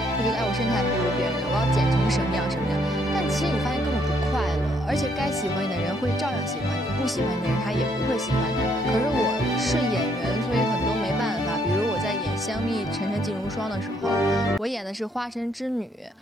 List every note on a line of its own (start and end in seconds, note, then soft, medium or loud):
0.00 0.38 C2 soft
0.00 0.38 C3 soft
0.00 0.36 C4 soft
0.00 0.36 E4 soft
0.00 0.36 A4 soft
0.00 0.37 E5 soft
0.07 0.37 A5 medium
0.36 1.45 B1 soft
0.36 1.45 B2 soft
0.36 1.44 G3 soft
0.36 1.44 D4 medium
0.36 1.45 B4 soft
0.36 1.44 D5 soft
0.36 0.78 G5 medium
0.79 0.93 F#5 medium
0.92 1.21 E5 medium
1.19 1.47 D5 medium
1.48 2.60 C2 soft
1.48 2.60 C3 soft
1.48 2.05 E3 soft
1.48 2.62 E4 soft
1.48 2.59 A4 soft
1.48 2.62 C5 soft
1.48 1.76 A5 medium
1.75 2.04 G5 medium
2.04 2.62 F#3 soft
2.04 2.12 F#5 medium
2.34 2.42 E5 medium
2.60 3.76 D2 soft
2.60 3.76 D3 soft
2.60 3.74 G3 soft
2.60 3.74 D4 soft
2.60 3.77 G4 soft
2.60 3.18 B4 soft
2.60 4.57 D5 medium
3.20 3.77 C5 soft
3.76 4.69 D2 soft
3.76 4.69 D3 soft
3.76 4.70 A3 soft
3.76 4.68 D4 soft
3.76 4.70 F#4 soft
3.76 4.70 D5 soft
4.90 4.99 G1 soft
4.90 4.99 G2 soft
4.90 5.18 B3 soft
4.90 5.18 D4 soft
4.90 5.18 G4 soft
4.90 5.17 D5 soft
4.90 5.30 G5 medium
5.19 5.27 G1 soft
5.19 5.27 G2 soft
5.19 5.47 B3 soft
5.19 5.46 D4 soft
5.19 5.47 G4 soft
5.19 5.47 D5 soft
5.34 5.48 F#5 soft
5.48 5.56 G1 soft
5.48 5.56 G2 soft
5.48 5.76 B3 soft
5.48 5.75 D4 soft
5.48 5.75 G4 soft
5.48 5.75 D5 soft
5.48 5.77 E5 soft
5.75 5.83 G1 soft
5.75 5.84 G2 soft
5.75 6.04 B3 soft
5.75 6.04 D4 soft
5.75 6.03 G4 soft
5.75 6.03 D5 soft
5.75 6.05 D5 soft
6.04 6.13 G1 soft
6.04 6.13 G2 soft
6.04 6.32 B3 soft
6.04 6.32 D4 soft
6.04 6.31 G4 soft
6.04 6.31 D5 soft
6.04 6.47 G5 soft
6.32 6.41 G1 soft
6.32 6.41 G2 soft
6.32 6.59 B3 soft
6.32 6.59 D4 soft
6.32 6.60 G4 soft
6.32 6.60 D5 soft
6.49 6.62 F#5 soft
6.60 6.69 G1 soft
6.60 6.69 G2 soft
6.60 6.87 B3 soft
6.60 6.87 D4 soft
6.60 6.87 G4 soft
6.60 6.86 D5 soft
6.60 7.02 E5 medium
6.87 6.97 G1 soft
6.87 6.97 G2 soft
6.87 7.16 B3 soft
6.87 7.16 D4 soft
6.87 7.16 G4 soft
6.87 7.16 D5 soft
7.04 7.09 D5 medium
7.16 7.25 C2 soft
7.16 7.25 C3 soft
7.16 7.42 A3 soft
7.16 7.42 E4 soft
7.16 7.44 A4 soft
7.16 7.44 C5 soft
7.16 7.25 C5 medium
7.43 7.53 C2 soft
7.43 7.53 C3 soft
7.43 7.70 A3 soft
7.43 7.71 E4 soft
7.43 7.72 A4 soft
7.43 7.72 C5 soft
7.43 7.51 D5 medium
7.72 7.82 C2 soft
7.72 7.82 C3 soft
7.72 7.99 A3 soft
7.72 7.99 E4 soft
7.72 7.99 A4 soft
7.72 7.99 C5 soft
7.72 8.14 E5 medium
8.00 8.10 C2 soft
8.00 8.10 C3 soft
8.00 8.27 A3 soft
8.00 8.27 E4 soft
8.00 8.28 A4 soft
8.00 8.28 C5 soft
8.15 8.29 D5 medium
8.28 8.38 C2 medium
8.28 8.38 C3 soft
8.28 8.55 A3 soft
8.28 8.55 E4 soft
8.28 8.56 A4 soft
8.28 8.56 C5 soft
8.28 8.57 E5 medium
8.56 8.65 C2 soft
8.56 8.66 C3 medium
8.56 8.83 A3 soft
8.56 8.83 E4 soft
8.56 8.84 A4 soft
8.56 8.84 C5 soft
8.56 8.84 F#5 medium
8.84 8.93 C2 soft
8.84 8.93 C3 medium
8.84 9.11 A3 soft
8.84 9.11 E4 soft
8.84 9.09 A4 soft
8.84 9.10 C5 soft
8.84 8.93 G5 medium
9.10 9.20 C2 soft
9.10 9.21 C3 soft
9.10 9.40 A3 soft
9.10 9.40 E4 soft
9.10 9.39 A4 soft
9.10 9.39 C5 soft
9.10 9.40 A5 medium
9.39 9.48 B1 medium
9.39 9.48 B2 medium
9.39 9.67 B3 medium
9.39 9.67 D4 medium
9.39 9.66 G4 soft
9.39 9.67 D5 soft
9.39 9.81 G5 medium
9.67 9.76 B1 medium
9.67 9.75 B2 soft
9.67 9.94 B3 soft
9.67 9.95 D4 medium
9.67 9.95 G4 soft
9.67 9.95 D5 soft
9.83 9.88 F#5 medium
9.95 10.04 B1 medium
9.95 10.03 B2 medium
9.95 10.23 B3 soft
9.95 10.22 D4 soft
9.95 10.22 G4 soft
9.95 10.23 D5 soft
9.95 10.04 E5 medium
10.23 10.32 B1 soft
10.23 10.31 B2 soft
10.23 10.51 B3 soft
10.23 10.51 D4 soft
10.23 10.51 G4 soft
10.23 10.51 D5 soft
10.23 10.32 D5 medium
10.51 10.59 C2 medium
10.51 10.59 C3 soft
10.51 10.79 A3 soft
10.51 10.79 E4 soft
10.51 10.78 E4 soft
10.51 10.78 A4 soft
10.51 10.94 A5 medium
10.79 10.88 C2 soft
10.79 10.88 C3 soft
10.79 11.07 A3 soft
10.79 11.08 E4 soft
10.79 11.07 A4 soft
10.94 11.09 G5 medium
11.08 11.16 D2 soft
11.08 11.17 D3 soft
11.08 11.37 A3 soft
11.08 11.37 D4 soft
11.08 11.37 A4 soft
11.08 11.37 D5 soft
11.08 11.37 F#5 medium
11.37 11.45 D2 soft
11.37 11.46 D3 soft
11.37 11.67 A3 soft
11.37 11.67 D4 soft
11.37 11.67 A4 soft
11.37 11.65 D5 soft
11.37 11.65 A5 medium
11.66 11.74 G1 soft
11.66 11.75 G2 soft
11.66 11.96 B3 soft
11.66 11.96 D4 soft
11.66 11.95 G4 soft
11.66 11.95 D5 soft
11.66 12.25 A5 medium
11.96 12.04 G1 soft
11.96 12.05 G2 soft
11.96 12.25 B3 soft
11.96 12.25 D4 soft
11.96 12.24 G4 soft
11.96 12.25 D5 soft
12.25 12.33 G1 soft
12.25 12.34 G2 soft
12.25 12.55 B3 soft
12.25 12.55 D4 soft
12.25 12.67 G4 soft
12.25 13.73 G5 soft
12.56 12.64 G1 soft
12.56 12.65 G2 soft
12.56 12.85 B3 soft
12.56 12.84 D4 soft
12.72 12.86 F#4 soft
12.85 12.93 G1 soft
12.85 12.94 G2 soft
12.85 13.13 B3 soft
12.85 13.13 D4 soft
12.85 13.15 E4 soft
13.14 13.23 G1 soft
13.14 13.24 G2 soft
13.14 13.43 B3 soft
13.14 13.43 D4 soft
13.14 13.24 D4 soft
13.44 13.53 G1 soft
13.44 13.53 G2 soft
13.44 13.72 B3 soft
13.44 13.72 D4 soft
13.44 13.87 G4 soft
13.73 13.82 G1 soft
13.73 13.83 G2 soft
13.73 14.02 B3 soft
13.73 14.02 D4 soft
13.89 13.95 F#4 soft
14.02 14.58 G1 soft
14.02 14.58 G2 soft
14.02 14.43 A#3 medium
14.02 14.56 A#3 soft
14.02 14.16 A#3 soft
14.02 14.42 G4 medium
14.02 14.58 A#4 soft
14.02 14.16 A#4 soft
14.02 14.58 D5 soft
14.02 14.43 G5 soft
14.02 14.16 G5 soft
14.17 14.32 D4 soft
14.17 14.32 G4 soft
14.17 14.32 D5 soft
14.31 14.46 A#3 soft
14.31 14.46 A#4 soft
14.31 14.46 G5 soft
14.44 14.58 A3 soft
14.44 14.58 D4 soft
14.44 14.53 F4 medium
14.44 14.58 G4 soft
14.44 14.58 D5 soft
14.44 14.50 F5 soft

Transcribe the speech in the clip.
会觉得哎，我身材不如别人，我要减成什么样什么样。但其实你发现根本不快乐，而且该喜欢你的人会照样喜欢你，不喜欢你的人他也不会喜欢你。可是我是演员，所以很多没办法，比如我在演香。沉沉烬如霜的时候，我演的是花神之女。